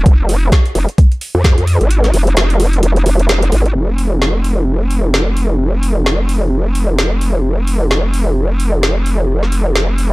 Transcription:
0.06 wobble bass F1, kick, closed hi-hat
0.29 open hi-hat
0.52 kick, snare, closed hi-hat
0.66 closed hi-hat
0.75 wobble bass F1, open hi-hat
0.89 closed hi-hat
0.98 kick, closed hi-hat
1.12 closed hi-hat
1.21 open hi-hat
1.35 wobble bass F2
1.44 kick, snare, closed hi-hat
1.58 wobble bass F2, closed hi-hat
1.67 open hi-hat
1.81 wobble bass G#1, closed hi-hat
1.91 closed hi-hat
2.04 snare, closed hi-hat
2.14 wobble bass F1, open hi-hat
2.27 closed hi-hat
2.37 wobble bass F1, snare, closed hi-hat
2.50 closed hi-hat
2.60 open hi-hat
2.73 closed hi-hat
2.83 wobble bass F1, closed hi-hat
2.96 closed hi-hat
3.06 wobble bass F1, open hi-hat
3.19 closed hi-hat
3.29 snare, closed hi-hat
3.42 closed hi-hat
3.52 wobble bass G#1, open hi-hat
3.66 closed hi-hat
3.75 wobble bass F1
3.98 open hi-hat
4.22 snare
4.44 open hi-hat
4.91 open hi-hat
5.14 snare
5.37 open hi-hat
5.83 open hi-hat
6.06 snare
6.29 open hi-hat
6.75 open hi-hat
6.99 snare
7.21 open hi-hat
7.67 open hi-hat
7.91 snare
8.14 open hi-hat
8.60 open hi-hat
8.83 snare
9.06 open hi-hat
9.43 snare
9.52 open hi-hat
9.76 snare
9.98 open hi-hat

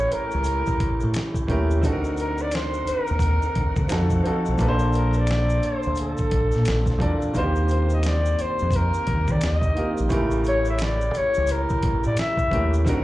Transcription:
Already playing: upright piano A2 A3 C#4 G4 A#4, tonewheel organ A3 C#4 G4, flugelhorn C#5
0.12 flugelhorn A#4, muted fingered electric bass stroke, closed hi-hat, maracas
0.31 fingered electric bass C#2, maracas
0.44 closed hi-hat, maracas
0.66 kick, maracas
0.80 fingered electric bass A1, kick, closed hi-hat
1.00 fingered electric bass A2, maracas
1.14 finger snap, snare, closed hi-hat, maracas
1.34 kick, maracas
1.47 fingered electric bass D#2, upright piano A2 A3 C#4 G4, kick, closed hi-hat
1.51 upright piano A#4
1.71 maracas
1.81 fingered electric bass D2, upright piano D3 C4 D#4 F#4, tonewheel organ D3 C4 D#4 A#4 F#5, kick, closed hi-hat, maracas
1.86 upright piano A4
1.92 upright piano A#4
2.04 maracas
2.17 flugelhorn A#4, closed hi-hat, maracas
2.38 flugelhorn D5, maracas
2.52 flugelhorn C5, finger snap, snare, closed hi-hat, maracas
2.74 maracas
2.87 flugelhorn A#4, muted fingered electric bass stroke, closed hi-hat, maracas
3.07 fingered electric bass D#2, maracas
3.19 kick, closed hi-hat, maracas
3.42 maracas
3.55 fingered electric bass D2, kick, closed hi-hat
3.76 fingered electric bass D3, kick, maracas
3.88 upright piano F3 C4 D#4 F#4, tonewheel organ F3 A4, finger snap, closed hi-hat, maracas
3.92 fingered electric bass F2, upright piano A4, snare
4.10 kick, maracas
4.23 upright piano F3 C4 D#4 F#4, closed hi-hat
4.27 upright piano A4
4.46 fingered electric bass B1, maracas
4.57 fingered electric bass A#1, upright piano A#2 A#3 D4 A4, tonewheel organ A#3 D4 A4, kick, closed hi-hat, maracas
4.62 upright piano B4
4.68 upright piano C5
4.79 maracas
4.93 closed hi-hat, maracas
4.97 flugelhorn A#4
5.13 maracas
5.18 flugelhorn D5
5.27 finger snap, snare, closed hi-hat, maracas
5.50 maracas
5.63 flugelhorn C5, muted fingered electric bass stroke, closed hi-hat, maracas
5.83 maracas
5.87 fingered electric bass D2
5.95 closed hi-hat, maracas
6.01 flugelhorn A4
6.18 kick, maracas
6.31 fingered electric bass A#1, kick, closed hi-hat
6.52 fingered electric bass A#2, snare, maracas
6.65 fingered electric bass A#1, finger snap, snare, closed hi-hat, maracas
6.86 kick, maracas
6.90 snare
6.98 fingered electric bass E2, upright piano A#2 A#3 D4 A4, kick, closed hi-hat
7.03 upright piano D5
7.22 maracas
7.33 fingered electric bass D#2, upright piano D#3 A#3 F4 F#4, tonewheel organ D#3 C4 G4, kick, closed hi-hat, maracas
7.38 upright piano C5
7.43 upright piano G4
7.56 maracas
7.68 flugelhorn C5, closed hi-hat, maracas
7.90 maracas
7.94 flugelhorn D#5
8.03 flugelhorn D5, finger snap, snare, closed hi-hat, maracas
8.26 maracas
8.39 flugelhorn C5, muted fingered electric bass stroke, closed hi-hat, maracas
8.59 fingered electric bass F2, maracas
8.71 kick, closed hi-hat, maracas
8.76 flugelhorn A#4
8.94 maracas
9.07 fingered electric bass D#2, kick, closed hi-hat
9.28 fingered electric bass D#3, kick, maracas
9.32 flugelhorn D5
9.41 fingered electric bass D#2, finger snap, snare, closed hi-hat, maracas
9.45 flugelhorn D#5
9.62 kick, maracas
9.74 upright piano D#3 A#3 F4 G4, closed hi-hat
9.79 upright piano A#4
9.98 fingered electric bass A#1, maracas
10.09 fingered electric bass A1, upright piano A2 C#3 A3 G4, tonewheel organ C#3 A3, kick, closed hi-hat, maracas
10.13 upright piano A#4
10.31 maracas
10.44 closed hi-hat, maracas
10.49 flugelhorn C#5
10.65 maracas
10.70 flugelhorn E5
10.79 finger snap, snare, closed hi-hat, maracas
10.83 flugelhorn D5
11.01 maracas
11.14 flugelhorn C#5, muted fingered electric bass stroke, closed hi-hat, maracas
11.34 fingered electric bass C#2, maracas
11.47 closed hi-hat, maracas
11.51 flugelhorn A#4
11.69 kick, maracas
11.83 fingered electric bass A1, kick, closed hi-hat
12.03 fingered electric bass A2, flugelhorn D5, maracas
12.17 flugelhorn E5, finger snap, snare, closed hi-hat, maracas
12.37 kick, maracas
12.50 fingered electric bass D#2, upright piano A2 A3 C#4 G4, kick, closed hi-hat
12.54 upright piano A#4
12.74 maracas
12.84 fingered electric bass D2, upright piano D3 C4 D#4 F#4, tonewheel organ D3 C4 D#4 A#4 F#5, kick, closed hi-hat, maracas
12.89 upright piano A#4

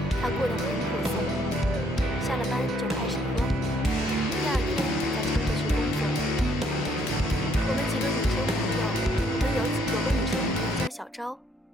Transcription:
Already playing: picked electric bass G1, overdriven electric guitar G3 B3 D4, clean electric guitar B3 B4, string machine B5
0.10 picked electric bass E1, clean electric guitar E3 G3 D4 E4 B4, overdriven electric guitar B3, string machine G4 D5 E5, soft synth lead G4, kick, tambourine, crash
0.35 picked electric bass E1, soft synth lead B4
0.58 picked electric bass B1, soft synth lead D5, tambourine, crash
0.79 picked electric bass D2, clean electric guitar E3 G3 D4 E4 B4, soft synth lead D5, tambourine
1.05 picked electric bass E1, soft synth lead B4, snare, crash
1.27 soft synth lead E5, tambourine
1.51 picked electric bass E1, clean electric guitar E3 G3 D4 E4 B4, soft synth lead D5, tambourine, crash
1.63 kick
1.74 soft synth lead C5, tambourine
1.98 picked electric bass C2, clean electric guitar C3 E3 G3 C4 E4 B4, string machine C4, soft synth lead B4, kick, tambourine, crash
2.23 picked electric bass C2
2.44 picked electric bass C2, tambourine, crash
2.68 picked electric bass C2, clean electric guitar C3 E3 G3 C4 E4 B4, tambourine
2.90 picked electric bass C2, snare, tambourine, crash
3.15 tambourine
3.37 picked electric bass C2, clean electric guitar C3 E3 G3 C4 E4 B4, kick, tambourine, crash
3.50 kick
3.62 snare, tambourine
3.83 picked electric bass D2, clean electric guitar D3 E3 A3 D4 F#4, soft synth lead A3, kick, crash, tambourine
4.08 picked electric bass D2, clean electric guitar A3 D4 F#4, tambourine, crash
4.28 picked electric bass D2, overdriven electric guitar D3, clean electric guitar E3, soft synth lead E4, tambourine, crash
4.33 clean electric guitar A3 D4 F#4
4.51 picked electric bass D2, overdriven electric guitar D4 F#4, soft synth lead F#4, kick, crash
4.56 overdriven electric guitar A3, tambourine
4.73 overdriven electric guitar D3, soft synth lead E4
4.78 picked electric bass D2, overdriven electric guitar A3 D4 F#4, snare, tambourine, crash
5.00 picked electric bass D2, clean electric guitar A3 D4 F#4, tambourine, crash
5.23 picked electric bass D2, clean electric guitar D3 E3 A3 D4 F#4, tambourine, crash
5.36 kick
5.46 clean electric guitar A3 D4 F#4, kick, tambourine, crash
5.67 picked electric bass D2, clean electric guitar D3 E3, soft synth lead D4, kick, tambourine, crash
5.72 clean electric guitar A3 D4 F#4
5.92 picked electric bass D2, clean electric guitar A3 D4 F#4, tambourine, crash
6.15 picked electric bass D2, overdriven electric guitar D3, clean electric guitar E3 A3 D4 F#4, tambourine, crash
6.38 soft synth lead B3, overdriven electric guitar D4 F#4, kick, tambourine, crash
6.43 overdriven electric guitar A3
6.61 picked electric bass D2, overdriven electric guitar D3 A3 D4 F#4, soft synth lead A3, snare, tambourine, crash
6.85 picked electric bass D2, clean electric guitar A3 D4 F#4, tambourine, crash
6.96 snare
7.07 picked electric bass A1, clean electric guitar D3 E3 A3, tambourine, crash
7.12 clean electric guitar D4 F#4
7.20 kick
7.30 picked electric bass B1, clean electric guitar D4 F#4, kick, tambourine, crash
7.34 clean electric guitar A3
7.54 picked electric bass A1, clean electric guitar A2 E3 A3 C4 E4 B4, soft synth lead A3, kick, tambourine, crash
7.78 picked electric bass A1, clean electric guitar A3 C4 E4 B4, tambourine, crash
7.99 picked electric bass A1, overdriven electric guitar E3, clean electric guitar A3 C4 E4 B4, soft synth lead E4, tambourine, crash
8.23 picked electric bass A1, overdriven electric guitar A3 C4 E4, soft synth lead F#4, kick, tambourine, crash
8.45 picked electric bass A1, overdriven electric guitar A2 E3 A3 C4 E4, soft synth lead E4, snare, crash
8.50 tambourine
8.69 picked electric bass A1, clean electric guitar A3 C4 E4 B4, tambourine, crash
8.92 picked electric bass A1, clean electric guitar A2 E3 A3 C4 E4 B4, soft synth lead F#4
8.96 tambourine, crash
9.06 kick
9.16 clean electric guitar A3 C4 E4 B4, soft synth lead E4, kick, tambourine, crash
9.39 picked electric bass A1, clean electric guitar A2 E3 A3 C4 E4 B4, soft synth lead D4, kick, tambourine, crash
9.62 picked electric bass A1, clean electric guitar A3 C4 E4 B4, tambourine, crash
9.85 picked electric bass A1, overdriven electric guitar E3, clean electric guitar A3 C4 E4 B4, tambourine, crash
10.08 overdriven electric guitar A3 C4 E4, soft synth lead C4, kick, tambourine, crash
10.31 picked electric bass A1, overdriven electric guitar A2 E3 A3 C4 E4, snare, tambourine, crash
10.55 picked electric bass A1, clean electric guitar A3 C4 E4 B4, tambourine, crash
10.68 snare
10.77 picked electric bass E1, clean electric guitar A2 E3 A3 C4 E4 B4, tambourine, crash

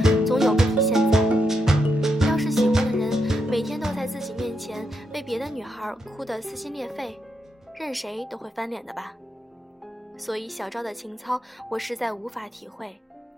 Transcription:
Already playing: kalimba E5
0.04 kalimba E4 A4, clap, shekere
0.41 kalimba A3 E4 F#5, shekere
0.59 clap, shekere
0.77 kalimba C#5
0.94 kalimba A3 E4 G#5, shekere
1.12 kalimba A4 E5, clap, shekere
1.31 kalimba A3 E4 F#5
1.50 shekere
1.67 kalimba D3, clap, shekere
1.85 kalimba A4
2.03 kalimba A4, clap, shekere
2.21 kalimba A3 D4, clap, shekere
2.56 kalimba D3 A3 B4, shekere
2.74 clap, shekere
2.93 kalimba F#4
3.12 kalimba D3 A3 C#5, shekere
3.30 kalimba D4 A4, clap, shekere
3.48 kalimba D3 A3 B4
3.66 shekere
3.84 kalimba F#3, clap, shekere
4.03 kalimba C#5
4.20 kalimba C#5, clap, shekere
4.38 kalimba C#4 F#4, clap, shekere
4.74 kalimba F#3 C#4 D5, shekere
4.92 clap, shekere
5.11 kalimba C#5
5.28 kalimba A3 G#5, shekere
5.46 kalimba A4 E5, clap, shekere
5.64 kalimba A3 E4 F#5
5.82 shekere
6.00 kalimba C#3, clap, shekere
6.18 kalimba G#4
6.36 kalimba G#4, shekere
6.53 kalimba G#3 C#4, clap, shekere
6.90 kalimba C#3 G#3 A4, shekere
7.08 clap, shekere
7.26 kalimba G#4
7.43 kalimba E3 D5, shekere
7.62 kalimba E4 B4, clap, shekere
7.80 kalimba E3 B3 C#5
7.98 shekere

